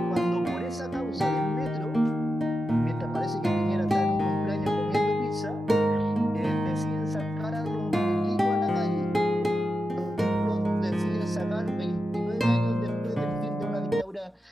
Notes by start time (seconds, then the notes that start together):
Already playing: A#2 F3 C#4 G4
0.16 F4
0.45 F2 F4
0.92 C#4
1.20 D#3 G4
1.66 D#4
1.94 A#3
2.41 D#4
2.69 A#2
3.15 G4
3.44 G#2 F4
3.91 G4
4.19 D#3
4.66 G#4
4.94 G#4
5.68 G#2 A#4
6.16 A#3
6.44 D#3
7.20 D#4
7.66 G#4
7.93 G#2 F4
8.39 G4
8.68 F3
9.15 G#4
9.45 G#4
9.90 C4
10.18 G#2 A#4
10.65 G#3
10.92 F3
11.40 G#3
11.67 C4
12.14 G#4
12.41 A#2 C5
12.88 G#3
13.16 D3
13.62 G#3
13.92 A#4